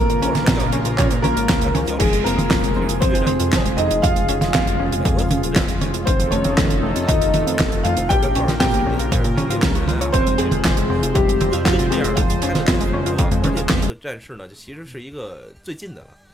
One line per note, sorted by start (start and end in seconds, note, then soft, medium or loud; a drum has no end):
0.00 1.98 C#3 medium
0.00 6.03 F3 medium
0.00 0.69 A#3 medium
0.00 1.98 A#3 medium
0.00 1.98 F4 medium
0.00 0.68 A#4 loud
0.00 1.98 A#4 medium
0.09 0.20 A#1 medium
0.09 0.20 A#3 medium
0.09 closed hi-hat medium
0.22 0.33 A#1 medium
0.22 0.28 C#4 loud
0.22 closed hi-hat medium
0.35 0.46 A#1 medium
0.35 0.41 F4 medium
0.35 snare soft
0.35 closed hi-hat soft
0.35 high tom medium
0.47 0.58 A#1 loud
0.47 0.60 F3 medium
0.47 kick loud
0.47 snare loud
0.47 clap loud
0.47 closed hi-hat loud
0.60 0.71 A#1 medium
0.60 0.70 A#3 medium
0.60 closed hi-hat medium
0.72 0.84 A#1 medium
0.72 0.79 C#4 loud
0.72 closed hi-hat medium
0.85 0.96 A#1 medium
0.85 0.92 F4 medium
0.85 closed hi-hat medium
0.97 1.09 A#2 loud
0.97 1.10 F3 medium
0.97 1.05 C#4 medium
0.97 1.03 C#5 loud
0.97 kick loud
0.97 clap medium
0.97 closed hi-hat loud
0.97 high tom medium
1.10 1.22 A#2 medium
1.10 1.21 A#3 medium
1.10 closed hi-hat medium
1.22 1.35 A#1 loud
1.22 1.72 A#3 medium
1.22 1.30 C#4 loud
1.22 1.70 A#4 loud
1.22 closed hi-hat medium
1.22 high tom medium
1.36 1.47 G#1 medium
1.36 1.43 F4 medium
1.36 closed hi-hat medium
1.48 1.60 C#2 loud
1.48 1.61 F3 medium
1.48 kick loud
1.48 snare loud
1.48 clap medium
1.48 closed hi-hat loud
1.61 1.73 C#2 medium
1.61 1.72 A#3 medium
1.61 closed hi-hat medium
1.74 1.86 C#2 loud
1.74 1.81 C#4 loud
1.74 closed hi-hat medium
1.74 high tom medium
1.87 1.98 C#2 medium
1.87 1.94 F4 medium
1.87 closed hi-hat medium
1.99 2.11 F1 medium
1.99 4.01 C3 medium
1.99 2.12 F3 medium
1.99 6.03 G#3 medium
1.99 2.24 G#3 medium
1.99 13.90 F4 medium
1.99 2.23 G#4 medium
1.99 6.03 G#4 medium
1.99 kick loud
1.99 closed hi-hat medium
1.99 crash medium
2.13 2.24 F1 medium
2.13 2.23 G#3 medium
2.13 closed hi-hat medium
2.24 2.36 F1 loud
2.24 2.98 A#3 medium
2.24 2.32 C4 loud
2.24 2.97 A#4 medium
2.24 closed hi-hat medium
2.38 2.49 F1 medium
2.38 2.44 F4 medium
2.38 closed hi-hat medium
2.38 high tom medium
2.51 2.62 F1 loud
2.51 2.63 F3 medium
2.51 kick loud
2.51 snare loud
2.51 clap loud
2.51 closed hi-hat loud
2.64 2.75 F1 medium
2.64 2.74 G#3 medium
2.64 closed hi-hat medium
2.76 2.87 F1 medium
2.76 2.82 C4 loud
2.89 3.00 F1 medium
2.89 2.95 F4 medium
2.89 closed hi-hat medium
3.00 3.13 F1 loud
3.00 3.14 F3 medium
3.00 3.75 C4 medium
3.00 3.73 C5 medium
3.00 kick loud
3.00 closed hi-hat loud
3.14 3.25 F1 medium
3.14 3.25 G#3 medium
3.14 closed hi-hat medium
3.27 3.38 F1 medium
3.27 3.33 C4 loud
3.27 closed hi-hat medium
3.27 high tom medium
3.40 3.51 F2 medium
3.40 3.46 F4 medium
3.40 closed hi-hat medium
3.53 3.64 F1 loud
3.53 3.65 F3 medium
3.53 kick loud
3.53 snare loud
3.53 clap loud
3.53 closed hi-hat loud
3.65 3.76 F1 medium
3.65 3.76 G#3 medium
3.65 closed hi-hat medium
3.77 3.89 F2 loud
3.77 3.84 C4 loud
3.77 4.02 D#4 medium
3.77 4.04 D#5 loud
3.77 closed hi-hat medium
3.91 4.02 F1 medium
3.91 3.97 F4 medium
3.91 closed hi-hat medium
4.02 4.14 F1 loud
4.02 6.05 C#3 medium
4.02 4.16 F3 medium
4.02 4.51 F4 medium
4.02 4.50 F5 loud
4.02 kick loud
4.02 closed hi-hat loud
4.16 4.27 F1 medium
4.16 4.26 G#3 medium
4.16 closed hi-hat medium
4.29 4.40 F1 medium
4.29 4.35 C#4 loud
4.29 closed hi-hat medium
4.41 4.53 F1 medium
4.41 4.48 F4 medium
4.41 snare soft
4.41 closed hi-hat medium
4.41 high tom medium
4.53 4.65 F1 loud
4.53 4.66 F3 medium
4.53 5.52 F4 medium
4.53 5.51 F5 loud
4.53 kick loud
4.53 snare loud
4.53 clap loud
4.53 closed hi-hat loud
4.67 4.78 F1 medium
4.67 4.77 G#3 medium
4.67 closed hi-hat medium
4.80 4.91 F1 loud
4.80 4.86 C#4 loud
4.92 5.03 F1 medium
4.92 4.99 F4 medium
4.92 closed hi-hat medium
5.05 5.16 F2 loud
5.05 5.17 F3 medium
5.05 kick loud
5.05 closed hi-hat medium
5.18 5.29 F2 medium
5.18 5.28 G#3 medium
5.18 closed hi-hat medium
5.31 5.41 F1 loud
5.31 5.37 C#4 loud
5.31 closed hi-hat medium
5.31 high tom medium
5.43 5.54 D#1 medium
5.43 5.50 F4 medium
5.43 closed hi-hat medium
5.56 5.67 F1 loud
5.56 5.68 F3 medium
5.56 kick loud
5.56 snare loud
5.56 clap medium
5.56 closed hi-hat loud
5.68 5.80 F1 medium
5.68 5.79 G#3 medium
5.68 closed hi-hat medium
5.81 5.92 F1 loud
5.81 5.88 C#4 loud
5.81 closed hi-hat medium
5.81 high tom medium
5.94 6.05 F1 medium
5.94 6.00 F4 medium
5.94 closed hi-hat medium
6.05 6.18 F1 loud
6.05 6.19 D#3 medium
6.05 8.08 D#3 medium
6.05 8.08 A3 medium
6.05 6.31 C4 medium
6.05 8.08 D#4 medium
6.05 8.08 A4 medium
6.05 6.30 C5 medium
6.05 kick loud
6.05 closed hi-hat loud
6.19 6.30 F1 medium
6.19 6.30 F3 medium
6.19 closed hi-hat medium
6.31 6.43 F1 loud
6.31 6.38 A3 loud
6.31 7.05 C#4 medium
6.31 7.10 C#5 medium
6.31 closed hi-hat medium
6.44 6.56 F1 medium
6.44 6.51 C4 medium
6.44 closed hi-hat medium
6.44 high tom medium
6.58 6.69 F1 loud
6.58 6.70 D#3 medium
6.58 kick loud
6.58 snare loud
6.58 clap medium
6.58 closed hi-hat loud
6.70 6.81 F1 medium
6.70 6.81 F3 medium
6.70 closed hi-hat medium
6.83 6.94 F1 loud
6.83 6.89 A3 loud
6.96 7.07 F1 medium
6.96 7.02 C4 medium
6.96 closed hi-hat medium
7.07 7.19 F1 loud
7.07 7.21 D#3 medium
7.07 7.81 D#4 medium
7.07 7.86 D#5 loud
7.07 kick loud
7.07 closed hi-hat medium
7.21 7.32 F1 medium
7.21 7.32 F3 medium
7.21 closed hi-hat medium
7.34 7.45 F1 medium
7.34 7.40 A3 loud
7.34 closed hi-hat medium
7.34 high tom medium
7.47 7.58 F2 medium
7.47 7.53 C4 medium
7.47 closed hi-hat medium
7.59 7.70 F1 loud
7.59 7.71 D#3 medium
7.59 kick loud
7.59 snare loud
7.59 clap loud
7.59 closed hi-hat medium
7.72 7.83 F1 medium
7.72 7.82 F3 medium
7.72 closed hi-hat soft
7.83 7.96 F2 loud
7.83 7.91 A3 loud
7.83 8.09 F4 medium
7.83 8.08 F5 loud
7.83 closed hi-hat medium
7.97 8.08 F1 medium
7.97 8.04 C4 medium
7.97 closed hi-hat medium
8.09 8.21 A#1 loud
8.09 10.12 C#3 medium
8.09 12.13 F3 medium
8.09 8.22 F3 medium
8.09 10.12 A#3 medium
8.09 8.58 G4 medium
8.09 10.12 A#4 medium
8.09 8.58 G5 loud
8.09 kick loud
8.09 closed hi-hat medium
8.22 8.34 A#1 medium
8.22 8.33 A#3 medium
8.22 closed hi-hat medium
8.35 8.47 A#1 medium
8.35 8.42 C#4 loud
8.35 closed hi-hat medium
8.48 8.59 A#1 medium
8.48 8.55 F4 medium
8.48 snare soft
8.48 closed hi-hat medium
8.48 high tom medium
8.60 8.72 A#1 loud
8.60 8.73 F3 medium
8.60 9.59 G4 medium
8.60 9.58 G5 loud
8.60 kick loud
8.60 snare loud
8.60 clap medium
8.60 closed hi-hat loud
8.74 8.85 A#1 medium
8.74 8.84 A#3 medium
8.74 closed hi-hat medium
8.86 8.97 A#1 medium
8.86 8.93 C#4 loud
8.99 9.10 A#1 medium
8.99 9.05 F4 medium
8.99 closed hi-hat medium
9.12 9.23 A#2 loud
9.12 9.24 F3 medium
9.12 kick loud
9.12 closed hi-hat loud
9.24 9.36 A#2 medium
9.24 9.35 A#3 medium
9.24 closed hi-hat medium
9.37 9.48 A#1 loud
9.37 9.49 C#4 loud
9.37 closed hi-hat medium
9.37 high tom medium
9.50 9.61 G#1 medium
9.50 9.62 F4 loud
9.50 closed hi-hat medium
9.62 9.74 C#2 loud
9.62 9.75 C#4 medium
9.62 kick loud
9.62 snare loud
9.62 clap medium
9.62 closed hi-hat medium
9.75 9.86 C#2 medium
9.75 9.86 C#5 medium
9.75 closed hi-hat medium
9.88 9.99 C#2 loud
9.88 10.00 F4 medium
9.88 closed hi-hat medium
9.88 high tom medium
10.01 10.12 C#2 medium
10.01 10.11 C#5 loud
10.01 closed hi-hat medium
10.12 10.25 F1 loud
10.12 12.15 C3 medium
10.12 10.26 F3 medium
10.12 12.15 C4 medium
10.12 10.38 C4 medium
10.12 10.37 C5 loud
10.12 13.90 C5 medium
10.12 kick loud
10.12 closed hi-hat loud
10.26 10.37 F1 medium
10.26 10.37 G#3 medium
10.26 closed hi-hat medium
10.38 10.50 F1 loud
10.38 11.12 G#3 medium
10.38 10.45 C4 loud
10.38 11.17 G#4 loud
10.38 closed hi-hat medium
10.51 10.63 F1 medium
10.51 10.58 F4 medium
10.51 closed hi-hat medium
10.51 high tom medium
10.65 10.75 F1 loud
10.65 10.77 F3 medium
10.65 kick loud
10.65 snare loud
10.65 clap medium
10.65 closed hi-hat medium
10.77 10.88 F1 medium
10.77 10.88 G#3 medium
10.77 closed hi-hat medium
10.90 11.01 F1 loud
10.90 10.96 C4 loud
11.03 11.14 F1 medium
11.03 11.09 F4 medium
11.03 closed hi-hat medium
11.14 11.26 F1 loud
11.14 11.27 F3 medium
11.14 11.63 G3 medium
11.14 11.67 G4 loud
11.14 kick loud
11.14 closed hi-hat medium
11.28 11.39 F1 medium
11.28 11.38 G#3 medium
11.28 closed hi-hat medium
11.41 11.52 F1 medium
11.41 11.47 C4 loud
11.41 closed hi-hat medium
11.41 high tom medium
11.53 11.64 F2 medium
11.53 11.60 F4 medium
11.53 closed hi-hat medium
11.65 11.77 F1 loud
11.65 11.78 F3 medium
11.65 11.90 F3 medium
11.65 11.92 F4 medium
11.65 kick loud
11.65 snare loud
11.65 clap medium
11.65 closed hi-hat loud
11.79 11.90 F1 medium
11.79 11.89 G#3 medium
11.79 closed hi-hat medium
11.90 12.03 F2 loud
11.90 12.16 G#3 medium
11.90 11.98 C4 loud
11.90 12.15 G#4 medium
11.90 closed hi-hat medium
12.04 12.15 F1 medium
12.04 12.11 F4 medium
12.04 closed hi-hat medium
12.16 12.28 F1 medium
12.16 13.90 C#3 medium
12.16 12.29 F3 medium
12.16 13.90 F3 medium
12.16 13.90 G#3 medium
12.16 13.90 F4 medium
12.16 kick loud
12.16 closed hi-hat medium
12.30 12.41 F1 medium
12.30 12.40 G#3 medium
12.30 closed hi-hat medium
12.42 12.53 F1 medium
12.42 12.49 C#4 loud
12.42 closed hi-hat medium
12.54 12.66 F1 medium
12.54 12.61 F4 medium
12.54 snare soft
12.54 closed hi-hat medium
12.54 high tom medium
12.68 12.79 F1 loud
12.68 12.80 F3 medium
12.68 kick loud
12.68 snare loud
12.68 clap medium
12.68 closed hi-hat loud
12.81 12.91 F1 medium
12.81 12.91 G#3 medium
12.81 closed hi-hat medium
12.93 13.04 F1 loud
12.93 13.00 C#4 loud
13.06 13.17 F1 medium
13.06 13.12 F4 medium
13.06 closed hi-hat medium
13.19 13.30 F2 loud
13.19 13.31 F3 medium
13.19 kick loud
13.19 closed hi-hat loud
13.31 13.42 F2 medium
13.31 13.42 G#3 medium
13.31 closed hi-hat medium
13.44 13.55 F1 loud
13.44 13.50 C#4 loud
13.44 closed hi-hat medium
13.44 high tom medium
13.57 13.68 D#1 medium
13.57 13.63 F4 medium
13.57 closed hi-hat medium
13.69 13.80 F1 loud
13.69 13.82 F3 medium
13.69 kick loud
13.69 snare loud
13.69 clap medium
13.69 closed hi-hat loud
13.82 13.90 F1 medium
13.82 13.90 G#3 medium
13.82 closed hi-hat medium